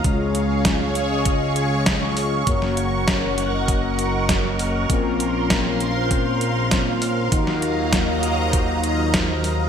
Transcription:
0.00 2.43 F5 medium
0.04 2.44 C#2 medium
0.04 1.07 G#3 medium
0.04 1.07 C#4 medium
0.04 1.07 F4 medium
0.04 1.07 G#4 medium
0.04 2.45 G#4 medium
0.04 1.07 C#5 loud
0.04 2.45 C#5 medium
0.04 4.86 C#6 medium
0.04 kick loud
0.04 closed hi-hat medium
0.35 closed hi-hat medium
0.65 kick loud
0.65 snare loud
0.65 closed hi-hat medium
0.95 closed hi-hat medium
1.11 2.44 G#3 medium
1.11 2.44 C#4 medium
1.11 2.44 F4 medium
1.11 2.44 G#4 medium
1.11 2.44 D#5 medium
1.25 kick loud
1.25 closed hi-hat loud
1.56 closed hi-hat medium
1.86 kick loud
1.86 snare loud
1.86 closed hi-hat medium
2.17 open hi-hat medium
2.47 4.87 F#1 medium
2.47 3.50 A#3 medium
2.47 3.50 C#4 medium
2.47 3.50 F#4 medium
2.47 3.50 A#4 medium
2.47 7.28 A#4 medium
2.47 3.50 C#5 loud
2.47 4.87 F#5 medium
2.47 kick loud
2.47 closed hi-hat medium
2.62 snare soft
2.77 closed hi-hat medium
3.08 kick loud
3.08 snare loud
3.08 closed hi-hat medium
3.38 closed hi-hat medium
3.53 4.86 A#3 medium
3.53 4.86 C#4 medium
3.53 4.86 F#4 medium
3.53 4.86 A#4 medium
3.53 4.86 D#5 medium
3.68 kick loud
3.68 closed hi-hat medium
3.99 closed hi-hat medium
4.29 kick loud
4.29 snare loud
4.29 closed hi-hat medium
4.59 open hi-hat medium
4.90 7.29 A#1 medium
4.90 5.92 A#3 medium
4.90 5.92 C4 medium
4.90 5.92 C#4 medium
4.90 5.92 F4 medium
4.90 5.92 A#4 loud
4.90 9.68 F5 medium
4.90 7.30 C6 medium
4.90 kick loud
4.90 closed hi-hat medium
5.20 closed hi-hat medium
5.50 kick loud
5.50 snare loud
5.50 closed hi-hat medium
5.80 closed hi-hat medium
5.96 7.28 A#3 medium
5.96 7.28 C4 medium
5.96 7.28 C#4 medium
5.96 7.29 F4 medium
5.96 7.28 C5 medium
6.11 kick loud
6.11 closed hi-hat medium
6.41 closed hi-hat medium
6.71 kick loud
6.71 snare loud
6.71 closed hi-hat medium
7.02 open hi-hat medium
7.32 9.68 D#2 medium
7.32 9.68 F#3 medium
7.32 8.35 A#3 medium
7.32 8.35 D#4 medium
7.32 8.35 F4 medium
7.32 8.35 F#4 medium
7.32 8.35 A#4 loud
7.32 9.68 D#5 medium
7.32 9.68 A#5 medium
7.32 kick loud
7.32 closed hi-hat medium
7.47 snare soft
7.62 closed hi-hat medium
7.93 kick loud
7.93 snare loud
7.93 closed hi-hat medium
8.23 closed hi-hat medium
8.38 9.68 A#3 medium
8.38 9.68 D#4 medium
8.38 9.68 F4 medium
8.38 9.68 F#4 medium
8.38 9.68 C5 medium
8.53 kick loud
8.53 closed hi-hat medium
8.84 closed hi-hat medium
9.14 kick loud
9.14 snare loud
9.14 closed hi-hat medium
9.44 open hi-hat medium

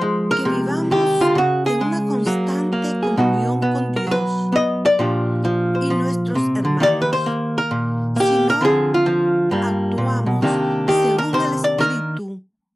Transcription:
0.00 0.91 F3 medium
0.00 1.35 G#3 medium
0.00 1.35 D#4 soft
0.00 1.20 F4 soft
0.00 0.31 C5 loud
0.31 0.91 A#4 medium
0.45 1.34 C3 medium
0.91 1.20 D#3 medium
0.91 1.37 G4 medium
1.21 1.36 D3 soft
1.21 1.37 F4 medium
1.35 2.24 C#3 medium
1.35 1.66 F#4 medium
1.66 3.01 G#4 medium
1.81 2.25 G#3 medium
2.26 3.15 F#3 medium
2.26 2.72 A#3 soft
2.73 3.19 A#3 medium
3.03 3.16 G#4 soft
3.17 4.97 B2 medium
3.17 3.61 B3 soft
3.17 4.98 D#4 soft
3.17 3.93 F#4 soft
3.62 4.51 B3 medium
3.96 4.05 A#4 medium
4.07 4.96 F#3 medium
4.11 4.55 B4 medium
4.52 4.96 B3 medium
4.52 4.84 D#5 loud
4.86 5.74 D5 loud
4.99 6.78 A#2 medium
4.99 5.43 F3 soft
4.99 6.79 D4 soft
4.99 6.79 G4 soft
5.45 5.89 F3 medium
5.75 6.83 C5 soft
5.90 6.35 F3 medium
6.35 6.64 C3 medium
6.65 6.80 D3 medium
6.80 8.60 D#3 medium
6.80 7.25 A#3 soft
6.80 8.60 D#4 soft
6.80 8.19 G4 soft
6.80 7.01 D5 loud
7.02 7.10 B4 medium
7.13 7.57 C5 medium
7.26 8.15 A#3 medium
7.58 8.18 A#4 medium
7.71 8.60 A#2 medium
8.16 8.60 A#3 medium
8.16 8.48 G4 medium
8.50 8.64 A#4 medium
8.61 9.50 D3 medium
8.61 9.05 F3 soft
8.61 9.51 C4 soft
8.61 8.93 G#4 medium
8.94 10.44 F4 medium
9.06 9.52 F3 medium
9.51 9.97 G2 medium
9.51 10.41 G3 soft
9.51 10.42 A#3 soft
9.98 10.26 A#2 medium
10.26 10.42 B2 medium
10.42 10.88 C3 medium
10.42 10.87 D#3 soft
10.42 12.20 A#3 soft
10.42 12.20 D4 soft
10.42 10.87 G4 soft
10.88 11.77 D#3 medium
10.88 11.18 G4 medium
11.18 11.34 A#4 medium
11.33 11.79 C3 medium
11.33 11.63 C5 medium
11.64 11.79 D5 medium
11.78 12.20 D#3 medium
11.78 12.20 A#4 loud

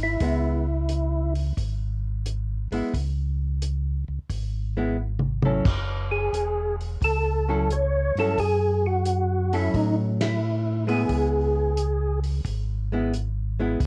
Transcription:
0.00 0.17 G#1 medium
0.00 1.34 E4 medium
0.20 1.53 C#2 medium
0.20 0.63 G#3 soft
0.20 0.64 B3 soft
0.20 0.64 E4 soft
0.20 kick soft
0.20 open hi-hat soft
0.89 closed hi-hat soft
1.35 open hi-hat soft
1.57 2.68 G#1 medium
1.57 kick soft
1.57 open hi-hat soft
2.26 closed hi-hat soft
2.71 2.82 G#1 soft
2.71 2.91 G#3 soft
2.71 2.92 B3 soft
2.71 2.92 E4 medium
2.71 open hi-hat soft
2.94 4.04 C#2 medium
2.94 kick soft
2.94 open hi-hat soft
3.62 closed hi-hat soft
4.08 4.19 C#2 soft
4.29 5.62 G#1 medium
4.29 kick soft
4.29 open hi-hat soft
4.77 4.96 G#3 medium
4.77 4.96 B3 soft
4.77 4.96 E4 medium
5.19 mid tom soft
5.43 5.64 F#3 soft
5.43 5.64 C#4 medium
5.43 5.64 E4 medium
5.43 5.64 A4 medium
5.43 mid tom medium
5.65 6.30 F#1 medium
5.65 kick medium
5.65 crash medium
6.11 6.76 G#4 medium
6.33 6.97 E1 medium
6.33 closed hi-hat soft
6.81 open hi-hat soft
7.01 8.12 C#2 medium
7.01 7.73 A4 medium
7.01 kick soft
7.01 open hi-hat soft
7.49 7.68 F#3 soft
7.49 7.68 C#4 medium
7.49 7.68 E4 medium
7.49 7.68 A4 medium
7.70 8.19 C#5 loud
7.70 closed hi-hat soft
8.15 8.36 G2 medium
8.15 8.36 F#3 soft
8.15 8.37 C#4 soft
8.15 8.37 E4 soft
8.15 open hi-hat soft
8.19 8.40 A4 medium
8.19 8.37 A4 medium
8.37 9.69 F#2 medium
8.37 8.86 G#4 medium
8.37 kick soft
8.37 open hi-hat soft
8.86 9.55 F#4 medium
9.05 closed hi-hat soft
9.53 10.38 F#3 medium
9.53 10.38 C#4 medium
9.53 9.76 E4 medium
9.53 10.38 A4 medium
9.53 open hi-hat soft
9.74 11.05 A2 medium
9.74 9.95 D#4 medium
9.74 kick soft
9.74 open hi-hat soft
10.20 10.84 E4 medium
10.20 snare medium
10.20 ride medium
10.87 11.72 G#3 medium
10.87 11.73 B3 medium
10.87 11.73 E4 medium
10.87 12.20 G#4 medium
10.87 open hi-hat soft
11.09 12.41 C#2 medium
11.09 kick soft
11.09 open hi-hat soft
11.77 closed hi-hat soft
12.24 open hi-hat soft
12.45 13.76 G#1 medium
12.45 kick soft
12.45 open hi-hat soft
12.92 13.11 G#3 soft
12.92 13.12 B3 medium
12.92 13.12 E4 soft
13.13 closed hi-hat soft
13.60 13.79 G#3 medium
13.60 13.79 B3 medium
13.60 13.79 E4 medium
13.80 13.86 C#2 medium
13.80 kick soft
13.80 open hi-hat soft

